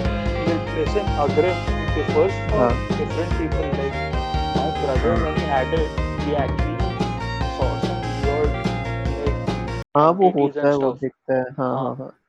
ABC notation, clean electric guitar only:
X:1
M:4/4
L:1/16
Q:1/4=146
K:Bbdor
V:1 name="Clean electric guitar"
[A,F]3 [B,G] [CA]2 [DB]2 [Ec]2 [DB]4 [CA]2 | [A,F]3 [B,G] [CA]2 [DB]4 [Ec]2 [CA]2 [DB]2 | [B,F]3 [B,G] [EA]2 [DB]2 [Ec]2 [DB]4 [CA]2 | [B,F]3 [B,G] [EA]2 [DB]4 [Ec]2 [EA]2 [DB]2 |
[B,F]3 [B,G] [CA]2 [DB]2 [Fc]2 [DB]4 [CA]2 | [B,F]3 [B,G] [CA]2 [DB]4 [Ec]2 [CA]2 [DB]2 |]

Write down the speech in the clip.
li- listen Agrim it differs for हाँ। different people like my brother हाँ। when he had it he actually saw some weird like हाँ वो होता है वो दिखता है। हाँ हाँ। हाँ हाँ।